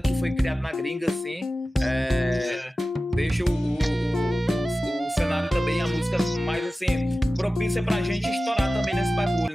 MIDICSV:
0, 0, Header, 1, 5, 480
1, 0, Start_track
1, 0, Tempo, 682594
1, 34, Time_signature, 5, 3, 24, 8
1, 6665, End_track
2, 0, Start_track
2, 0, Title_t, "Soprano saxophone"
2, 0, Program_c, 0, 64
2, 2674, Note_on_c, 0, 70, 72
2, 2918, Note_on_c, 0, 69, 74
2, 2928, Note_off_c, 0, 70, 0
2, 3033, Note_on_c, 0, 70, 74
2, 3044, Note_off_c, 0, 69, 0
2, 3153, Note_on_c, 0, 74, 83
2, 3164, Note_off_c, 0, 70, 0
2, 3272, Note_on_c, 0, 76, 87
2, 3282, Note_off_c, 0, 74, 0
2, 3515, Note_on_c, 0, 77, 83
2, 3525, Note_off_c, 0, 76, 0
2, 3632, Note_off_c, 0, 77, 0
2, 3636, Note_on_c, 0, 74, 89
2, 3861, Note_off_c, 0, 74, 0
2, 3878, Note_on_c, 0, 72, 84
2, 4119, Note_on_c, 0, 70, 76
2, 4130, Note_off_c, 0, 72, 0
2, 4232, Note_on_c, 0, 71, 72
2, 4243, Note_off_c, 0, 70, 0
2, 4473, Note_on_c, 0, 70, 74
2, 4484, Note_off_c, 0, 71, 0
2, 4716, Note_off_c, 0, 70, 0
2, 5797, Note_on_c, 0, 77, 88
2, 6030, Note_on_c, 0, 76, 92
2, 6040, Note_off_c, 0, 77, 0
2, 6269, Note_on_c, 0, 79, 95
2, 6280, Note_off_c, 0, 76, 0
2, 6513, Note_off_c, 0, 79, 0
2, 6516, Note_on_c, 0, 77, 91
2, 6665, Note_off_c, 0, 77, 0
2, 6665, End_track
3, 0, Start_track
3, 0, Title_t, "Tine electric piano"
3, 0, Program_c, 1, 4
3, 30, Note_on_c, 1, 60, 83
3, 349, Note_off_c, 1, 60, 0
3, 516, Note_on_c, 1, 65, 66
3, 675, Note_off_c, 1, 65, 0
3, 755, Note_on_c, 1, 65, 66
3, 915, Note_off_c, 1, 65, 0
3, 997, Note_on_c, 1, 60, 69
3, 1156, Note_off_c, 1, 60, 0
3, 1234, Note_on_c, 1, 60, 83
3, 1394, Note_off_c, 1, 60, 0
3, 1476, Note_on_c, 1, 65, 68
3, 1794, Note_off_c, 1, 65, 0
3, 1956, Note_on_c, 1, 65, 71
3, 2275, Note_off_c, 1, 65, 0
3, 2435, Note_on_c, 1, 62, 80
3, 2754, Note_off_c, 1, 62, 0
3, 2910, Note_on_c, 1, 65, 70
3, 3072, Note_off_c, 1, 65, 0
3, 3154, Note_on_c, 1, 65, 71
3, 3315, Note_off_c, 1, 65, 0
3, 3395, Note_on_c, 1, 62, 65
3, 3555, Note_off_c, 1, 62, 0
3, 3635, Note_on_c, 1, 62, 88
3, 3795, Note_off_c, 1, 62, 0
3, 3875, Note_on_c, 1, 65, 64
3, 4194, Note_off_c, 1, 65, 0
3, 4358, Note_on_c, 1, 65, 76
3, 4676, Note_off_c, 1, 65, 0
3, 4839, Note_on_c, 1, 60, 86
3, 5156, Note_off_c, 1, 60, 0
3, 5319, Note_on_c, 1, 65, 72
3, 5478, Note_off_c, 1, 65, 0
3, 5566, Note_on_c, 1, 65, 78
3, 5722, Note_off_c, 1, 65, 0
3, 5803, Note_on_c, 1, 60, 66
3, 5960, Note_off_c, 1, 60, 0
3, 6041, Note_on_c, 1, 60, 92
3, 6199, Note_off_c, 1, 60, 0
3, 6278, Note_on_c, 1, 65, 67
3, 6594, Note_off_c, 1, 65, 0
3, 6665, End_track
4, 0, Start_track
4, 0, Title_t, "Fretless electric bass"
4, 0, Program_c, 2, 35
4, 32, Note_on_c, 2, 34, 88
4, 213, Note_off_c, 2, 34, 0
4, 272, Note_on_c, 2, 36, 92
4, 453, Note_off_c, 2, 36, 0
4, 1238, Note_on_c, 2, 36, 82
4, 1418, Note_off_c, 2, 36, 0
4, 1477, Note_on_c, 2, 34, 87
4, 1658, Note_off_c, 2, 34, 0
4, 2200, Note_on_c, 2, 34, 79
4, 2380, Note_off_c, 2, 34, 0
4, 2437, Note_on_c, 2, 34, 91
4, 2618, Note_off_c, 2, 34, 0
4, 2678, Note_on_c, 2, 34, 82
4, 3399, Note_off_c, 2, 34, 0
4, 3640, Note_on_c, 2, 41, 85
4, 3820, Note_off_c, 2, 41, 0
4, 3877, Note_on_c, 2, 34, 74
4, 4598, Note_off_c, 2, 34, 0
4, 4839, Note_on_c, 2, 34, 97
4, 5019, Note_off_c, 2, 34, 0
4, 5080, Note_on_c, 2, 34, 94
4, 5799, Note_off_c, 2, 34, 0
4, 6041, Note_on_c, 2, 36, 93
4, 6219, Note_off_c, 2, 36, 0
4, 6277, Note_on_c, 2, 34, 75
4, 6665, Note_off_c, 2, 34, 0
4, 6665, End_track
5, 0, Start_track
5, 0, Title_t, "Drums"
5, 30, Note_on_c, 9, 42, 79
5, 33, Note_on_c, 9, 36, 93
5, 34, Note_on_c, 9, 82, 60
5, 100, Note_off_c, 9, 42, 0
5, 104, Note_off_c, 9, 36, 0
5, 104, Note_off_c, 9, 82, 0
5, 274, Note_on_c, 9, 42, 63
5, 275, Note_on_c, 9, 36, 73
5, 344, Note_off_c, 9, 42, 0
5, 345, Note_off_c, 9, 36, 0
5, 517, Note_on_c, 9, 42, 58
5, 587, Note_off_c, 9, 42, 0
5, 757, Note_on_c, 9, 82, 43
5, 759, Note_on_c, 9, 38, 100
5, 759, Note_on_c, 9, 42, 81
5, 828, Note_off_c, 9, 82, 0
5, 829, Note_off_c, 9, 38, 0
5, 829, Note_off_c, 9, 42, 0
5, 1000, Note_on_c, 9, 42, 58
5, 1070, Note_off_c, 9, 42, 0
5, 1236, Note_on_c, 9, 42, 73
5, 1238, Note_on_c, 9, 36, 92
5, 1241, Note_on_c, 9, 82, 55
5, 1306, Note_off_c, 9, 42, 0
5, 1309, Note_off_c, 9, 36, 0
5, 1312, Note_off_c, 9, 82, 0
5, 1478, Note_on_c, 9, 42, 59
5, 1479, Note_on_c, 9, 36, 67
5, 1548, Note_off_c, 9, 42, 0
5, 1550, Note_off_c, 9, 36, 0
5, 1718, Note_on_c, 9, 42, 54
5, 1788, Note_off_c, 9, 42, 0
5, 1956, Note_on_c, 9, 38, 48
5, 1962, Note_on_c, 9, 82, 39
5, 2027, Note_off_c, 9, 38, 0
5, 2032, Note_off_c, 9, 82, 0
5, 2077, Note_on_c, 9, 48, 56
5, 2148, Note_off_c, 9, 48, 0
5, 2200, Note_on_c, 9, 45, 73
5, 2270, Note_off_c, 9, 45, 0
5, 2318, Note_on_c, 9, 43, 74
5, 2388, Note_off_c, 9, 43, 0
5, 2435, Note_on_c, 9, 49, 83
5, 2438, Note_on_c, 9, 36, 93
5, 2439, Note_on_c, 9, 82, 52
5, 2505, Note_off_c, 9, 49, 0
5, 2508, Note_off_c, 9, 36, 0
5, 2509, Note_off_c, 9, 82, 0
5, 2676, Note_on_c, 9, 42, 52
5, 2678, Note_on_c, 9, 36, 71
5, 2747, Note_off_c, 9, 42, 0
5, 2749, Note_off_c, 9, 36, 0
5, 2917, Note_on_c, 9, 42, 57
5, 2988, Note_off_c, 9, 42, 0
5, 3155, Note_on_c, 9, 38, 91
5, 3155, Note_on_c, 9, 42, 73
5, 3155, Note_on_c, 9, 82, 47
5, 3225, Note_off_c, 9, 82, 0
5, 3226, Note_off_c, 9, 38, 0
5, 3226, Note_off_c, 9, 42, 0
5, 3399, Note_on_c, 9, 42, 55
5, 3470, Note_off_c, 9, 42, 0
5, 3639, Note_on_c, 9, 36, 99
5, 3641, Note_on_c, 9, 42, 76
5, 3643, Note_on_c, 9, 82, 56
5, 3710, Note_off_c, 9, 36, 0
5, 3711, Note_off_c, 9, 42, 0
5, 3713, Note_off_c, 9, 82, 0
5, 3878, Note_on_c, 9, 36, 75
5, 3879, Note_on_c, 9, 38, 32
5, 3879, Note_on_c, 9, 42, 57
5, 3949, Note_off_c, 9, 36, 0
5, 3949, Note_off_c, 9, 38, 0
5, 3949, Note_off_c, 9, 42, 0
5, 4119, Note_on_c, 9, 42, 56
5, 4190, Note_off_c, 9, 42, 0
5, 4355, Note_on_c, 9, 38, 107
5, 4355, Note_on_c, 9, 42, 82
5, 4364, Note_on_c, 9, 82, 47
5, 4426, Note_off_c, 9, 38, 0
5, 4426, Note_off_c, 9, 42, 0
5, 4435, Note_off_c, 9, 82, 0
5, 4598, Note_on_c, 9, 42, 54
5, 4668, Note_off_c, 9, 42, 0
5, 4838, Note_on_c, 9, 36, 98
5, 4838, Note_on_c, 9, 42, 75
5, 4843, Note_on_c, 9, 82, 53
5, 4908, Note_off_c, 9, 36, 0
5, 4908, Note_off_c, 9, 42, 0
5, 4913, Note_off_c, 9, 82, 0
5, 5077, Note_on_c, 9, 42, 56
5, 5078, Note_on_c, 9, 36, 79
5, 5147, Note_off_c, 9, 42, 0
5, 5148, Note_off_c, 9, 36, 0
5, 5313, Note_on_c, 9, 42, 54
5, 5383, Note_off_c, 9, 42, 0
5, 5556, Note_on_c, 9, 38, 104
5, 5556, Note_on_c, 9, 42, 73
5, 5561, Note_on_c, 9, 82, 42
5, 5626, Note_off_c, 9, 38, 0
5, 5626, Note_off_c, 9, 42, 0
5, 5632, Note_off_c, 9, 82, 0
5, 5803, Note_on_c, 9, 38, 32
5, 5803, Note_on_c, 9, 42, 54
5, 5873, Note_off_c, 9, 38, 0
5, 5873, Note_off_c, 9, 42, 0
5, 6036, Note_on_c, 9, 42, 68
5, 6039, Note_on_c, 9, 36, 99
5, 6042, Note_on_c, 9, 82, 47
5, 6106, Note_off_c, 9, 42, 0
5, 6109, Note_off_c, 9, 36, 0
5, 6113, Note_off_c, 9, 82, 0
5, 6279, Note_on_c, 9, 42, 55
5, 6288, Note_on_c, 9, 82, 15
5, 6349, Note_off_c, 9, 42, 0
5, 6358, Note_off_c, 9, 82, 0
5, 6520, Note_on_c, 9, 42, 57
5, 6590, Note_off_c, 9, 42, 0
5, 6665, End_track
0, 0, End_of_file